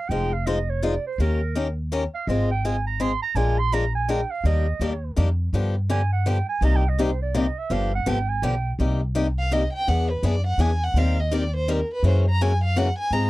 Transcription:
Already playing: clarinet F5
0.09 upright bass F1, steel-string acoustic guitar F3 G#3 D#4 F4 C5, clarinet G5
0.33 clarinet F5
0.46 steel-string acoustic guitar F3 G#3 D#4 F4 C5, clarinet D#5
0.70 clarinet C#5
0.82 steel-string acoustic guitar F3 G#3 D#4 F4 C5, clarinet D5
1.06 clarinet C5
1.18 upright bass D#2, steel-string acoustic guitar D#3 A#3 C#4 G4 A#4, clarinet A#4
1.55 steel-string acoustic guitar D#3 A#3 C#4 G4 A#4
1.92 steel-string acoustic guitar D#3 A#3 C#4 G4 A#4
2.14 clarinet F5
2.27 upright bass G#1, steel-string acoustic guitar G#3 C4 F4 G#4, clarinet D#5
2.51 clarinet G5
2.65 steel-string acoustic guitar G#3 C4 F4 G#4, clarinet G#5
2.87 clarinet A#5
3.00 steel-string acoustic guitar G#3 C4 F4 G#4, clarinet C6
3.22 clarinet A#5
3.35 upright bass A#1, steel-string acoustic guitar F3 G#3 D4 F4 A#4, clarinet G#5
3.58 clarinet C6
3.72 steel-string acoustic guitar F3 G#3 D4 F4 A#4, clarinet A#5
3.95 clarinet G#5
4.08 steel-string acoustic guitar F3 G#3 D4 F4 A#4, clarinet G5
4.30 clarinet F5
4.44 upright bass D#2, steel-string acoustic guitar D#3 G3 A#3 D4 G4, clarinet D#5
4.80 upright bass D#2, steel-string acoustic guitar D#3 G3 A#3 D4 G4
5.16 upright bass F2, steel-string acoustic guitar D#3 G3 A#3 D4 G4
5.53 upright bass G2, steel-string acoustic guitar D3 F3 B3 D4 G4
5.90 steel-string acoustic guitar D3 F3 B3 D4 G4, clarinet G#5
6.12 clarinet F#5
6.26 steel-string acoustic guitar D3 F3 B3 D4 G4, clarinet G5
6.49 clarinet G#5
6.61 upright bass C2, steel-string acoustic guitar C3 G3 A#3 D#4 G4, clarinet A#5
6.76 clarinet G5
6.89 clarinet D#5
6.99 steel-string acoustic guitar C3 G3 A#3 D#4 G4, clarinet C5
7.22 clarinet D5
7.34 steel-string acoustic guitar C3 G3 A#3 D#4 G4, clarinet D#5
7.58 clarinet E5
7.70 upright bass G1, steel-string acoustic guitar D3 F3 B3 D4 G4, clarinet F5
7.95 clarinet F#5
8.06 upright bass G#1, steel-string acoustic guitar D3 F3 B3 D4 G4, clarinet G5
8.28 clarinet G#5
8.42 upright bass B1, steel-string acoustic guitar D3 F3 B3 D4 G4, clarinet G5
8.79 upright bass C2, steel-string acoustic guitar C3 G3 A#3 D#4 G4
9.15 steel-string acoustic guitar C3 G3 A#3 D#4 G4
9.39 violin F5
9.51 steel-string acoustic guitar C3 G3 A#3 D#4 G4, violin D#5
9.73 violin G5
9.87 upright bass E2, steel-string acoustic guitar E3 B3 D4 G#4, violin F#5
10.10 violin B4
10.23 upright bass F#2, steel-string acoustic guitar E3 B3 D4 G#4, violin D5
10.47 violin F#5
10.58 upright bass E2, steel-string acoustic guitar E3 B3 D4 G#4, violin G#5
10.83 violin F#5
10.94 upright bass D#2, steel-string acoustic guitar D#3 G3 C4 G4 A#4
10.98 violin F5
11.20 violin D#5
11.31 steel-string acoustic guitar D#3 G3 C4 G4 A#4, violin D5
11.56 violin C5
11.68 steel-string acoustic guitar D#3 G3 C4 G4 A#4, violin A#4
11.93 violin B4
12.03 upright bass F#2, steel-string acoustic guitar C#3 E3 A#3 C#4 F#4
12.07 violin C5
12.30 violin A#5
12.41 steel-string acoustic guitar C#3 E3 A#3 C#4 F#4, violin G#5
12.64 violin F5
12.76 steel-string acoustic guitar C#3 E3 A#3 C#4 F#4, violin F#5
12.99 violin G#5
13.11 upright bass G#2, steel-string acoustic guitar G#3 C4 F4 G#4, violin A#5

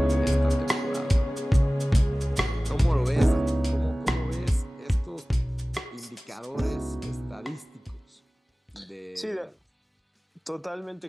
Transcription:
Already playing: upright bass C#2, felt piano C#3 B3 D#4 E4 C#5, string section C#3 G#3 B3 C#4 G#4, upright piano C#5
0.09 shaker
0.27 upright bass C#2, closed hi-hat, shaker
0.50 shaker
0.68 cross-stick, tambourine, shaker
0.94 shaker
1.10 kick, closed hi-hat, shaker
1.36 shaker
1.52 upright bass C#3, kick, shaker
1.80 shaker
1.92 upright bass C#2, kick, closed hi-hat, shaker
2.21 shaker
2.36 upright bass A1, cross-stick, tambourine, shaker
2.65 shaker
2.79 upright bass B1, kick, closed hi-hat, shaker
3.05 shaker
3.16 felt piano C#3 B3
3.21 upright bass C#2, felt piano D#4 E4, kick, shaker
3.28 felt piano C#5
3.47 shaker
3.64 closed hi-hat, shaker
4.07 upright bass B1, cross-stick, shaker
4.32 shaker
4.48 kick, closed hi-hat, shaker
4.90 kick, shaker
5.18 shaker
5.30 upright bass B1, kick, closed hi-hat, shaker
5.58 shaker
5.74 cross-stick, shaker
6.03 shaker
6.17 closed hi-hat, shaker
6.43 shaker
6.54 felt piano C#3 B3
6.59 upright bass C#2, felt piano D#4, kick
6.63 felt piano E4 F#4
7.02 upright bass B1, closed hi-hat
7.46 cross-stick
7.86 kick, closed hi-hat
8.69 upright bass D#2, kick, closed hi-hat
9.15 cross-stick
9.56 upright bass B1, kick, closed hi-hat

